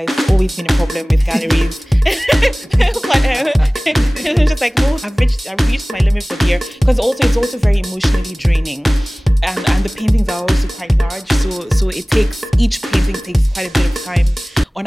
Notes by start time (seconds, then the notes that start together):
0.08 snare
0.18 snare
0.29 kick, closed hi-hat
0.39 closed hi-hat
0.49 open hi-hat
0.59 cross-stick, closed hi-hat
0.69 kick, snare, closed hi-hat
0.80 closed hi-hat
0.90 cross-stick, open hi-hat
1.00 closed hi-hat
1.10 kick, closed hi-hat
1.20 closed hi-hat
1.31 cross-stick, open hi-hat
1.41 closed hi-hat
1.51 kick, snare, closed hi-hat
1.61 cross-stick, closed hi-hat
1.71 open hi-hat
1.77 closed hi-hat
1.82 closed hi-hat
1.92 kick, closed hi-hat
2.02 cross-stick, closed hi-hat
2.12 open hi-hat
2.22 closed hi-hat
2.33 kick, cross-stick, snare, closed hi-hat
2.43 closed hi-hat
2.53 open hi-hat
2.63 closed hi-hat
2.73 kick, cross-stick, closed hi-hat
2.84 closed hi-hat
2.94 open hi-hat
3.04 cross-stick, snare, closed hi-hat
3.14 kick, snare, closed hi-hat
3.24 closed hi-hat
3.35 open hi-hat
3.40 closed hi-hat
3.45 cross-stick, closed hi-hat
3.55 kick, closed hi-hat
3.65 closed hi-hat
3.75 cross-stick, open hi-hat
3.86 closed hi-hat
3.96 kick, snare, closed hi-hat
4.06 closed hi-hat
4.16 cross-stick, open hi-hat
4.27 closed hi-hat
4.37 kick, closed hi-hat
4.47 cross-stick, closed hi-hat
4.57 open hi-hat
4.67 closed hi-hat
4.78 kick, snare, closed hi-hat
4.88 cross-stick, closed hi-hat
4.98 open hi-hat
5.03 closed hi-hat
5.08 closed hi-hat
5.18 kick, cross-stick, closed hi-hat
5.29 closed hi-hat
5.39 open hi-hat
5.49 closed hi-hat
5.59 kick, cross-stick, snare, closed hi-hat
5.69 closed hi-hat
5.80 open hi-hat
5.90 cross-stick, closed hi-hat
6.00 kick, closed hi-hat
6.10 closed hi-hat
6.20 open hi-hat
6.31 cross-stick, snare, closed hi-hat
6.41 kick, snare, closed hi-hat
6.51 closed hi-hat
6.61 cross-stick, open hi-hat
6.66 closed hi-hat
6.71 closed hi-hat
6.82 kick, closed hi-hat
6.92 closed hi-hat
7.02 open hi-hat
7.12 cross-stick, closed hi-hat
7.22 kick, snare, closed hi-hat
7.33 closed hi-hat
7.43 cross-stick, open hi-hat
7.53 closed hi-hat
7.63 kick, closed hi-hat
7.74 closed hi-hat
7.84 cross-stick, open hi-hat
7.94 closed hi-hat
8.04 kick, snare, closed hi-hat
8.14 cross-stick, closed hi-hat
8.25 open hi-hat
8.30 closed hi-hat
8.35 closed hi-hat
8.45 kick, closed hi-hat
8.55 cross-stick, closed hi-hat
8.65 open hi-hat
8.76 closed hi-hat
8.86 kick, cross-stick, snare, closed hi-hat
8.96 closed hi-hat
9.06 open hi-hat
9.16 closed hi-hat
9.27 kick, cross-stick, closed hi-hat
9.37 closed hi-hat
9.47 open hi-hat
9.57 cross-stick, snare, closed hi-hat
9.67 kick, snare, closed hi-hat
9.78 closed hi-hat
9.88 open hi-hat
9.93 closed hi-hat
9.98 cross-stick, closed hi-hat
10.08 kick, closed hi-hat
10.18 closed hi-hat
10.29 cross-stick, open hi-hat
10.39 closed hi-hat
10.49 kick, snare, closed hi-hat
10.59 closed hi-hat
10.69 cross-stick, open hi-hat
10.80 closed hi-hat
10.90 kick, closed hi-hat
11.00 cross-stick, closed hi-hat
11.10 open hi-hat
11.20 closed hi-hat
11.31 kick, snare, closed hi-hat
11.41 cross-stick, closed hi-hat
11.51 open hi-hat
11.56 closed hi-hat
11.61 closed hi-hat
11.71 kick, cross-stick, closed hi-hat
11.82 closed hi-hat
11.92 open hi-hat
12.02 closed hi-hat
12.12 kick, cross-stick, snare, closed hi-hat
12.22 closed hi-hat
12.33 open hi-hat
12.43 cross-stick, closed hi-hat
12.53 kick, closed hi-hat
12.63 closed hi-hat
12.74 open hi-hat
12.84 cross-stick, snare, closed hi-hat
12.94 kick, snare, closed hi-hat
13.04 closed hi-hat
13.14 cross-stick, open hi-hat
13.19 closed hi-hat
13.25 closed hi-hat
13.35 kick, closed hi-hat, ride
13.45 closed hi-hat
13.55 open hi-hat, ride
13.65 cross-stick, closed hi-hat
13.75 kick, snare, closed hi-hat, ride
13.86 closed hi-hat
13.96 cross-stick, open hi-hat, ride
14.06 closed hi-hat
14.16 kick, closed hi-hat, ride
14.27 closed hi-hat
14.37 cross-stick, open hi-hat, ride
14.47 closed hi-hat
14.57 kick, snare, closed hi-hat, ride